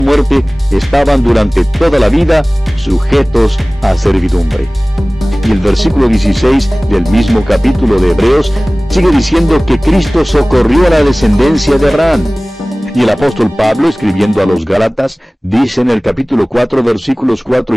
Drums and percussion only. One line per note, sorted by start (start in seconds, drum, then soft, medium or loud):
0.02 closed hi-hat medium
0.13 open hi-hat loud
0.25 closed hi-hat medium
0.36 kick loud
0.36 closed hi-hat medium
0.48 clap soft
0.48 closed hi-hat medium
0.59 open hi-hat loud
0.71 closed hi-hat medium
0.82 kick loud
0.82 clap loud
0.82 closed hi-hat medium
0.95 closed hi-hat medium
1.06 open hi-hat loud
1.18 closed hi-hat medium
1.29 kick loud
1.29 closed hi-hat medium
1.41 closed hi-hat medium
1.52 open hi-hat loud
1.64 closed hi-hat medium
1.75 kick loud
1.75 clap loud
1.75 closed hi-hat medium
1.87 closed hi-hat medium
1.98 open hi-hat loud
2.10 closed hi-hat medium
2.21 kick loud
2.21 closed hi-hat medium
2.33 closed hi-hat medium
2.44 open hi-hat loud
2.56 closed hi-hat medium
2.67 kick loud
2.67 clap loud
2.67 closed hi-hat medium
2.79 closed hi-hat medium
2.90 open hi-hat loud
3.02 closed hi-hat medium
3.13 kick loud
3.13 closed hi-hat medium
3.25 closed hi-hat medium
3.36 open hi-hat loud
3.48 closed hi-hat medium
3.59 kick loud
3.59 clap loud
3.59 closed hi-hat medium
3.71 closed hi-hat medium
3.82 open hi-hat loud
3.94 closed hi-hat soft
4.06 kick loud
4.06 closed hi-hat medium
4.18 clap soft
4.18 closed hi-hat medium
4.29 open hi-hat loud
4.41 closed hi-hat medium
4.52 kick loud
4.52 clap loud
4.52 closed hi-hat medium
4.64 closed hi-hat medium
4.75 open hi-hat loud
4.87 closed hi-hat soft
4.98 kick loud
4.98 closed hi-hat medium
4.98 tambourine soft
5.10 closed hi-hat medium
5.21 open hi-hat loud
5.21 tambourine medium
5.33 closed hi-hat soft
5.33 tambourine soft
5.44 kick loud
5.44 clap loud
5.44 closed hi-hat medium
5.44 tambourine soft
5.56 closed hi-hat soft
5.67 open hi-hat loud
5.67 tambourine medium
5.79 closed hi-hat soft
5.79 tambourine soft
5.90 kick loud
5.90 closed hi-hat medium
5.90 tambourine soft
6.02 closed hi-hat medium
6.13 open hi-hat loud
6.13 tambourine medium
6.25 closed hi-hat medium
6.25 tambourine soft
6.36 kick loud
6.36 clap loud
6.36 closed hi-hat medium
6.48 closed hi-hat soft
6.59 open hi-hat loud
6.59 tambourine medium
6.71 closed hi-hat soft
6.71 tambourine soft
6.82 kick loud
6.82 closed hi-hat medium
6.82 tambourine soft
6.95 closed hi-hat medium
7.06 open hi-hat loud
7.06 tambourine medium
7.18 closed hi-hat medium
7.18 tambourine soft
7.29 kick loud
7.29 clap loud
7.29 closed hi-hat medium
7.41 closed hi-hat medium
7.52 open hi-hat medium
7.52 tambourine medium
7.64 closed hi-hat medium
7.64 tambourine soft
7.75 kick loud
7.75 closed hi-hat medium
7.75 tambourine soft
7.87 clap soft
7.87 closed hi-hat medium
7.98 open hi-hat loud
7.98 tambourine medium
8.10 closed hi-hat medium
8.10 tambourine soft
8.21 kick loud
8.21 clap loud
8.21 closed hi-hat medium
8.21 tambourine soft
8.33 closed hi-hat soft
8.44 open hi-hat loud
8.44 tambourine medium
8.56 closed hi-hat soft
8.56 tambourine soft
8.67 kick loud
8.67 closed hi-hat medium
8.67 tambourine soft
8.79 closed hi-hat medium
8.90 open hi-hat loud
8.90 tambourine medium
9.02 closed hi-hat medium
9.02 tambourine soft
9.13 kick loud
9.13 clap loud
9.13 closed hi-hat medium
9.13 tambourine soft
9.25 closed hi-hat medium
9.36 open hi-hat loud
9.36 tambourine medium
9.48 closed hi-hat medium
9.48 tambourine soft
9.59 kick loud
9.59 closed hi-hat medium
9.59 tambourine soft
9.71 closed hi-hat medium
9.83 open hi-hat loud
9.83 tambourine medium
9.95 closed hi-hat medium
9.95 tambourine soft
10.06 kick loud
10.06 clap loud
10.06 closed hi-hat medium
10.18 closed hi-hat medium
10.29 open hi-hat medium
10.29 tambourine medium
10.41 closed hi-hat medium
10.41 tambourine soft
10.52 kick loud
10.52 closed hi-hat medium
10.52 tambourine soft
10.64 closed hi-hat medium
10.75 open hi-hat loud
10.75 tambourine medium
10.87 closed hi-hat medium
10.87 tambourine soft
10.98 kick loud
10.98 clap loud
10.98 closed hi-hat medium
11.10 open hi-hat medium
11.21 open hi-hat loud
11.21 tambourine medium
11.33 closed hi-hat medium
11.33 tambourine soft
11.44 closed hi-hat medium
11.44 tambourine soft
11.56 clap soft
11.56 closed hi-hat medium
11.67 open hi-hat loud
11.67 tambourine medium
11.79 closed hi-hat medium
11.79 tambourine soft
11.90 clap loud
11.90 closed hi-hat medium
11.90 tambourine soft
12.02 closed hi-hat medium
12.13 open hi-hat medium
12.13 tambourine medium
12.25 closed hi-hat medium
12.25 tambourine soft
12.36 closed hi-hat medium
12.36 crash medium
12.48 closed hi-hat medium
12.72 closed hi-hat medium
12.83 closed hi-hat medium
12.95 closed hi-hat medium
13.06 closed hi-hat soft
13.18 closed hi-hat medium
13.29 closed hi-hat medium
13.41 closed hi-hat medium
13.64 closed hi-hat medium
13.75 closed hi-hat medium
13.87 closed hi-hat medium
13.98 closed hi-hat medium
14.10 closed hi-hat medium
14.21 closed hi-hat medium
14.33 closed hi-hat medium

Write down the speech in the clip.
muerte estaban durante toda la vida sujetos a servidumbre. Y el versículo 16 del mismo capítulo de Hebreos sigue diciendo que Cristo socorrió a la descendencia de Abraham. Y el apóstol Pablo, escribiendo a los Gálatas, dice en el capítulo 4, versículos 4